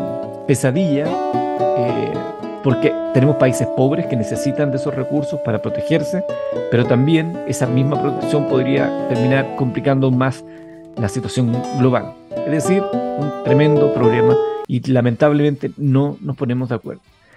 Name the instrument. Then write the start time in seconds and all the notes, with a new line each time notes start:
steel-string acoustic guitar
Already playing: A2 G3 C#4 E4
0.23 A2
0.74 G3
1.05 E2 D4 F#4
1.33 D4 F#4
1.57 G#3 D4 F#4
1.87 E2 E4 G#4
2.14 E4 G#4
2.39 G#3 E4
2.43 G#4
2.69 E2 E4
3.22 D4
3.52 E2
4.04 G#3
4.34 E2 D4
4.87 D4
5.16 E2
5.69 D4
6.01 E2
6.29 C#5
6.52 E4 B4
6.83 E2 G#4
7.34 D4
7.65 A2 E3 A3 E4
7.95 F#4
8.16 C#4
8.22 E4
8.48 A2 C#4
8.77 C#4
8.99 G3
9.15 A3
9.30 A2
10.13 A2
10.97 A2 G4
11.47 E4
11.53 B3
11.64 G4
11.78 A2 E4
12.31 G3
12.36 E4
12.62 A2 G4
12.93 B3
13.22 G4
13.45 G2 A4
13.76 E4
13.96 F#2
14.03 A4
14.27 E2 G#4